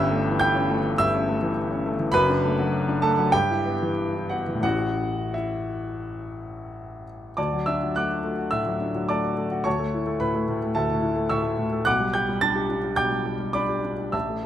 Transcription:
grand piano
Already playing: G1 G2 C#4 E5 E6
0.11 A3
0.28 E3
0.39 G5 G6
0.54 C#4
0.70 A3
0.83 E3
0.98 G2 E5 E6
1.14 C#4
1.29 A3
1.43 E3
1.71 C#4
1.86 A3
1.99 E3
2.12 F#1 F#2 B4 B5
2.29 D4
2.44 A3
2.59 F#3
2.89 D4
3.02 A3 A4 A5
3.19 F#3
3.32 G2 G4 G5
3.50 E4
3.66 B3
3.83 E3
4.16 E4
4.29 B3 F#4 F#5
4.48 E3
4.55 A2
4.61 A1 E3 C#4 E4 F#4 F#5
5.34 E4 E5
7.37 D2 D5 A5 D6
7.53 F#3
7.66 D4 E5 E6
7.83 F#3
7.96 A3 F#5 D6 F#6
8.10 F#4
8.24 A3
8.38 F#4
8.51 A2 E5 E6
8.67 F#3
8.81 D4
8.95 F#3
9.09 A3 D5 A5 D6
9.24 F#4
9.38 A3
9.51 F#4
9.64 D2 C#5 A5 C#6
9.79 A3
9.94 E4
10.07 A3
10.20 A2 B4 B5
10.35 A3
10.48 A2
10.63 A3
10.75 D2 A4 E5 A5
10.90 A2
11.01 E4
11.16 A3
11.29 A2 E5 C#6 E6
11.42 A3
11.58 A2
11.72 A3
11.85 B1 F#5 D6 F#6
12.00 G3
12.14 G4 G5 G6
12.29 G3
12.41 D4 A5 A6
12.55 G4
12.69 D4
12.84 G4
12.96 B1 G5 D6 G6
13.11 G3
13.26 G4
13.39 G3
13.53 D4 D5 B5 D6
13.69 G4
13.84 D4
13.98 G4
14.12 A1 E5 A5 E6
14.29 A3

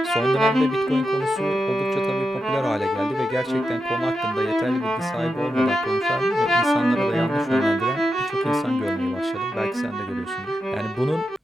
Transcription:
viola
0.07 F4
0.22 G4
0.37 A3
0.54 C4
0.71 G4
0.89 C4
1.05 G4
1.23 A4
1.40 G3
2.44 A3
2.63 D4
2.79 A4
2.98 D4
3.14 A4
3.32 B4
3.47 C3
3.64 E4
3.83 F4
4.00 E4
4.17 F4
4.33 G4
4.47 E4
4.66 C4
4.83 A3
5.01 F3
5.17 E3
5.35 D3
5.52 C3
5.70 F4
5.86 G4
6.03 F4
6.19 G4
6.33 A4
6.48 F4
6.65 D4
6.81 B3
6.97 G3
7.13 E3
7.30 D3
7.47 C3
7.62 E4
7.81 F#4
7.97 E4
8.14 F#4
8.32 G4
8.45 D3
8.66 C4
8.83 E4
8.98 C4
9.16 E4
9.36 F#4
9.55 G3
9.74 B3
9.93 F#4
10.10 B3
10.26 F#4
10.46 G4
10.63 G3
10.79 F#4
10.97 G4
11.12 A4
11.30 G4

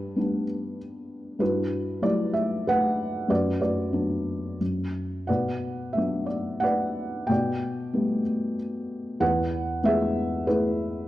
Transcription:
felt piano
Already playing: G2 D4 G4 B4
0.16 G3 B3 D4
1.39 G2 E4 F#4 B4
2.02 F#3 G3 E4 D5
2.33 E5
2.67 B4 F#5
3.28 F#2 F#4 B4 D5
3.61 F#4 B4 D5
3.93 F#3 B3 D4
4.61 F#2
5.27 B2 B4 D5 F#5
5.93 F#3 E5
5.97 B3 D4
6.26 D5
6.60 B4 D5 F#5
7.27 B2 G5
7.31 D5
7.93 G3 A3 B3
9.20 E2 B4 F#5
9.82 E3 G#3 B3 G#4 E5
9.87 B4
10.47 E4 G#4 B4

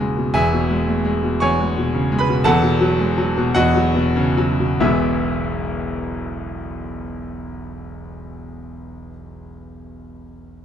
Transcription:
grand piano
Already playing: E1 E2 B2 C#3 A3 E4 F#4 E5 F#5
0.00 G#3
0.17 B2
0.34 E1 E2 G#4 E5 G#5
0.53 B2
0.70 G#3
0.87 A3
1.05 G#3
1.23 B2
1.40 E2 C#5 G#5 C#6
1.60 G#3
1.77 B2
1.94 C#3
2.12 G#3
2.19 B4 B5
2.28 B2
2.44 E1 E2 A4 F#5 A5
2.63 B2
2.81 F#3
3.00 G#3
3.18 F#3
3.37 B2
3.55 E2 F#4 D#5 F#5
3.75 F#3
3.95 B2
4.16 C#3
4.37 F#3
4.60 B2
4.80 E1 B1 E3 G#3 B3 E4 E5

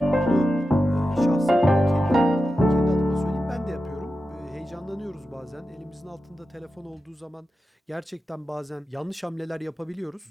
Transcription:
grand piano
Already playing: G1 G2 D5
0.13 C5
0.26 F3 A#3 C4 D4
0.71 G1
1.17 F3 A#3 C4 D4
1.49 F4 C5 D5 F5
1.63 G1 G2
1.67 G4 C5 D5 G5
2.10 F3 A#3 C4 D4
2.14 A#4 F5 G5 A#5
2.58 D2 D3 F#3 A3 A4

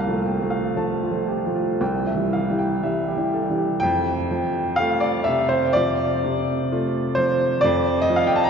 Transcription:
upright piano
Already playing: C2 A5
0.00 F5
0.07 F3 A3
0.25 G5
0.42 F3 A3
0.50 F5
0.77 F3 A3 A5
1.03 F4
1.11 F3 A3
1.29 G4
1.47 F3 A3
1.55 F4
1.81 C2 G5
2.07 E5
2.15 E3 G3
2.33 F5
2.50 E3 G3
2.58 G5
2.83 E3 G3 E5
3.08 G4
3.17 E3 G3
3.34 A4
3.50 E3 G3
3.58 G4
3.80 F2 G5
4.31 F3
4.76 A3 F4 F5
5.00 D5
5.24 C3 E5
5.49 C5
5.73 F3 D5
6.24 C3
6.72 A3 F4
7.15 F3 C5
7.61 F2 D5
8.02 D#5
8.10 F3
8.16 F5
8.27 G5
8.36 A5
8.44 A#5

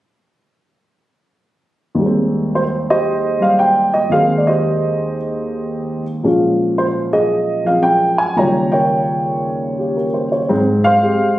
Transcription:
upright piano
1.95 D#2 G3
2.02 G#3
2.06 C4
2.55 C5
2.90 G4 C5 D#5
3.40 G3 F5
3.59 G5
3.94 D#5
4.09 D#2 D#3 G#3 F5
4.14 C4 G#4 C5
4.38 D5
4.47 G4 C5 D#5
6.23 A#2 F3 G#3 C#4
6.78 C5
7.13 G#4 D#5
7.64 F3 C4 F5
7.83 G5
8.18 G#5
8.36 D#2 C#3 G3 F4 C#5 G5 A#5
8.72 A#4 C#5 G5
9.79 G4
9.96 A#4
10.14 C5
10.32 C#5
10.49 G#2 C4
10.84 C5 F5
11.02 G#3 C4 G4

